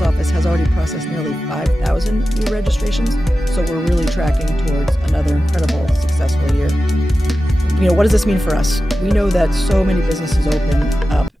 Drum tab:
HH |------------------------------------------------------------------------------------------------|x-----------x-----------x-----------x--x--x--x--x-----------x---x---x---x-----------x-----------|x-----------x-----------x-----------x--x--x--x--x-----------x---x---x---x-----------x-----------|x-----------x-----------x-----------x--x--x--x--x-----------x---x---x---x-----------x-----------|
SD |------------------------------------------------------------------------------------------------|------------------------------------------------o-----------------------------------------------|------------------------------------------------o-----------------------------------------------|------------------------------------------------o-----------------------------------------------|
BD |o-----------------------------------o-----------------------------------------------------------|o-----------o-----------------------------------------------o-----------------------------------|o-----------------------------------o-----------------------o-----------------------------------|o-----------o-----------------------------------------------o-----------------------------------|

HH |x-----------x-----------x-----------x--x--x--x--x-----------x-----x-----x-----------x-----------|x-----------------------x-----------x-----------x-----------x-----------x-----------------------|x-----------------------x-----------o-----------x-----------x-----------x-----------------------|
SD |------------------------------------------------o-----------------------------------------------|------------------------------------------------o-----------------------------------------------|------------------------------------------------o-----------------r-----------r-----------------|
BD |o-----------------------------------o-----------------------o-----------------------------------|o-----------------------------------------------------------o-----------------------------------|o-----------------------------------o-----------------------o-----------------------o-----------|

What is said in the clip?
office has already processed nearly 5,000 new registrations. So we're really tracking towards another incredible, successful year. You know, what does this mean for us? We know that so many businesses open up